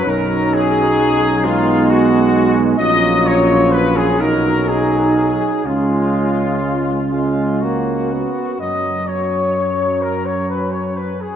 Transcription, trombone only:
\new Staff \with { instrumentName = "Trombone" } { \clef bass \time 6/8 \key fis \major \tempo 4. = 43 fis4. gis4. | fis4. fis4. | gis4. gis8 ais8 b8 | fis2. | }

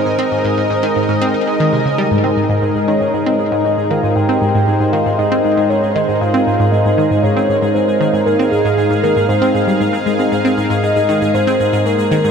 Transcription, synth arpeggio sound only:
\new Staff \with { instrumentName = "Synth arpeggio sound" } { \clef bass \time 4/4 \key aes \major \tempo 4 = 117 aes,16 c'16 aes,16 aes,16 aes,16 aes,16 ees16 aes,16 aes,16 c'16 ees'16 aes16 ees16 c16 des16 g16 | aes,16 c'16 aes,16 aes,16 aes,16 aes,16 ees16 aes,16 aes,16 c'16 aes,16 aes,16 aes,16 aes,16 ees16 aes,16 | aes,16 c'16 aes,16 aes,16 aes,16 aes,16 ees16 aes,16 aes,16 c'16 aes,16 aes,16 aes,16 aes,16 ees16 aes,16 | aes,16 c'16 aes,16 aes,16 aes,16 aes,16 ees16 aes,16 aes,16 c'16 aes,16 aes,16 aes,16 aes,16 ees16 aes,16 |
aes,16 c'16 aes,16 aes,16 aes,16 aes,16 ees16 aes,16 aes,16 c'16 aes,16 g16 aes,16 c'16 aes16 c'16 | aes,16 c'16 aes,16 aes,16 aes,16 aes,16 ees16 aes,16 aes,16 c'16 aes,16 aes,16 aes,16 aes,16 ees16 aes,16 | }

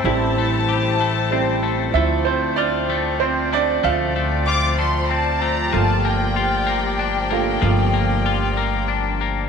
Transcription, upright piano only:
\new Staff \with { instrumentName = "Upright piano" } { \time 6/8 \key d \minor \tempo 4. = 63 << { r2. | e''8 <c' c''>8 <d' d''>4 <c' c''>8 <d' d''>8 | <f' f''>2~ <f' f''>8 r8 | r2. |
r2. | } \\ { <g c' e'>2 <g c' e'>8 r8 | <f c' e'>4. r4. | <f c' e''>4. r4. | <a bes f'>4. r4 <a bes f'>8 |
<a bes f'>2. | } >> }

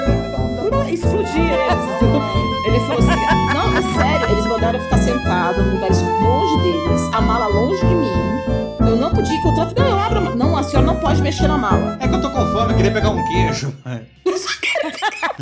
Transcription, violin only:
\new Staff \with { instrumentName = "Violin" } { \time 3/4 \key a \minor \tempo 4 = 185 r2. | a''2. | c'''2. | cis'''2. |
b''2 gis''4~ | gis''2. | a''4 c'''2 | b''2. |
a''2~ a''8 r8 | r2. | r2. | r2. |
r2. | r2. | }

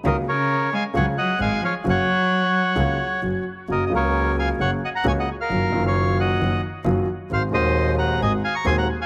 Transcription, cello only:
\new Staff \with { instrumentName = "Cello" } { \clef bass \time 4/4 \key dis \minor \tempo 4 = 133 dis8 cis4 gis8 fis8 fis8 gis8 eis8 | fis2. r4 | r1 | r1 |
r1 | }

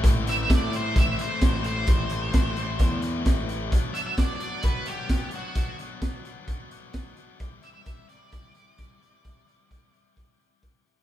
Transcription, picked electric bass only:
\new Staff \with { instrumentName = "Picked electric bass" } { \clef bass \time 4/4 \key a \dorian \tempo 4 = 130 a,,4 a,4 a,,8 r8 a,,4 | a,,4 a,,4 e,4 a,,4 | r1 | r1 |
r1 | r1 | }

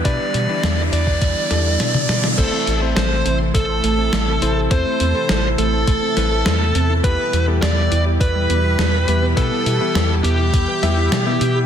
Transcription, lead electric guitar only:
\new Staff \with { instrumentName = "Lead electric guitar" } { \time 4/4 \key a \minor \tempo 4 = 103 d''4. d''2~ d''8 | a'8 r8 c''8 r8 a'2 | c''4. a'2~ a'8 | b'8 r8 d''8 r8 b'2 |
a'4. g'2~ g'8 | }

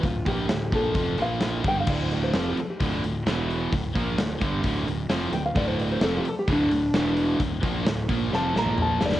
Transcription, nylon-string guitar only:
\new Staff \with { instrumentName = "Nylon-string guitar" } { \time 4/4 \key d \minor \tempo 4 = 130 f'8 g'4 a'4 f''8 r8 g''16 f''16 | d''16 c''16 d''16 c''16 a'16 g'16 a'16 g'16 f'4 r4 | r2. r8 g''16 f''16 | d''16 c''16 d''16 c''16 a'16 g'16 a'16 g'16 d'2 |
r2 a''8 bes''8 a''8 d''8 | }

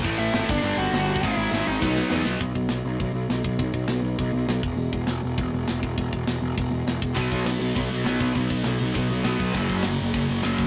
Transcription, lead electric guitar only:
\new Staff \with { instrumentName = "Lead electric guitar" } { \time 4/4 \key fis \mixolydian \tempo 4 = 202 r8 <e' e''>4 <d' d''>8 <d' d''>8 <fis' fis''>4. | <e' e''>4. <dis' dis''>2 r8 | r1 | r1 |
r1 | r1 | r1 | r1 |
r1 | }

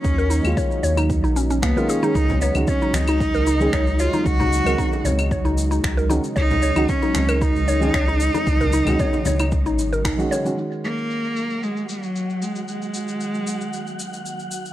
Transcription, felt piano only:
\new Staff \with { instrumentName = "Felt piano" } { \time 4/4 \key ees \minor \tempo 4 = 114 r8. <ees aes des' f'>2~ <ees aes des' f'>8 <ees aes des' f'>8 <ees aes des' aes'>16~ | <ees aes des' aes'>8. <ees aes des' ges'>16 r4. r16 <ees aes des' aes'>16 r4 | r8. <ees aes des' ges'>2~ <ees aes des' ges'>8. <ees aes des' ges'>16 r16 | r8. <ees aes des' ges'>16 r4. r16 <ees aes des' aes'>16 r4 |
r8. <ees aes des' ges'>2~ <ees aes des' ges'>8 <ees aes des' ges'>8 <ees aes des' ges'>16 | <ees aes des' ges'>1~ | <ees aes des' ges'>1 | }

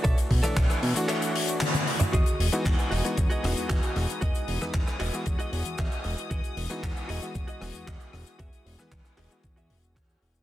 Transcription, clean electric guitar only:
\new Staff \with { instrumentName = "Clean electric guitar" } { \time 4/4 \key e \major \tempo 4 = 115 <a' cis'' d'' e''>16 r8 <a' cis'' d'' e''>8. r8 <a' cis'' d'' e''>4 r4 | <fis' gis' dis''>8 r4 <fis' gis' dis''>16 r8 <fis' gis' dis''>16 r8 <fis' gis' dis''>8 r8 | <fis' gis' dis''>8 r4 <fis' gis' dis''>16 r8 <fis' gis' dis''>16 fis''8 <fis' gis' dis'' e''>8 dis''8 | <fis' gis' dis''>8 r4 <fis' gis' dis''>16 r8 <fis' gis' dis''>16 r8 <fis' gis' dis''>8 r8 |
<fis' gis' e''>8 r4 <fis' gis' dis''>16 r8 <fis' gis' e''>16 r8 <fis' gis' cis''>8 r8 | }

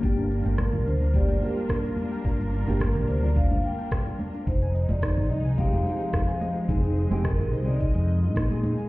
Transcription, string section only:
\new Staff \with { instrumentName = "String section" } { \time 4/4 \key g \phrygian \tempo 4 = 108 << { f'1~ | f'1 | ees'1 | ees''2.~ ees''8 bes8 | } \\ { <g d' bes'>1~ | <g d' bes'>1 | <f aes c'>1~ | <f aes c'>2.~ <f aes c'>8 <aes ees'>8 | } >> }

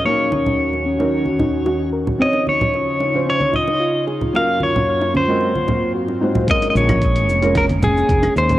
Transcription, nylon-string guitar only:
\new Staff \with { instrumentName = "Nylon-string guitar" } { \time 4/4 \key bes \minor \tempo 4 = 112 <ges des' ees' bes'>4.~ <ges des' ees' bes'>16 <ges des' ees' bes'>8 r4. r16 | <f des' ees' des''>4.~ <f des' ees' des''>16 <f des' ees' c''>8 r4. r16 | <ges des' f' bes'>4.~ <ges des' f' bes'>16 <aes c' f' ges' bes'>8 r4 r16 <aes c' f' ges' c''>8 | <aes des' f' bes'>4.~ <aes des' f' bes'>16 <aes des' f' bes'>8 r4. r16 | }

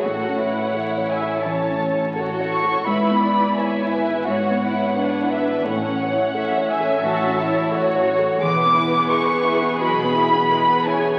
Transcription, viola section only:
\new Staff \with { instrumentName = "Viola section" } { \time 4/4 \key a \major \tempo 4 = 86 a'8 b'8 cis''8 e''8 cis''8 a'8 cis''4 | e''8 d''8 cis''8 b'8 cis''8 b'8 cis''8 b'8 | a'8 cis''8 cis''8 e''4. cis''4 | b'2 gis'4 b'8 cis''8 | }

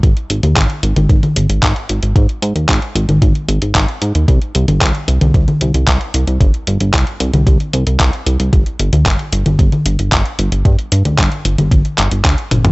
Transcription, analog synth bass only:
\new Staff \with { instrumentName = "Analog synth bass" } { \clef bass \time 4/4 \key c \minor \tempo 4 = 113 aes,,16 r16 aes,,16 ees,16 aes,,16 r16 aes,,16 aes,,16 aes,,16 r16 aes,,16 aes,,16 aes,,16 r16 aes,,16 aes,,16 | aes,16 r16 aes,16 ees,16 aes,,16 r16 aes,,16 aes,,16 aes,,16 r16 aes,,16 aes,,16 aes,,16 r16 aes,16 ees,16 | c,16 r16 c,16 g,,16 c,16 r16 c,16 c,16 c,16 r16 c,16 c,16 c,16 r16 c,16 c,16 | g,,16 r16 g,,16 g,,16 c,16 r16 c,16 c,16 c,16 r16 c,16 c,16 c,16 r16 c,16 c,16 |
g,,16 r16 g,,16 d,16 g,,16 r16 g,,16 g,,16 g,,16 r16 g,,16 g,,16 g,,16 r16 g,,16 g,,16 | g,16 r16 g,16 d,16 g,,16 r16 g,,16 g,,16 g,,16 r16 g,,16 g,,16 d,16 r16 g,,16 g,,16 | }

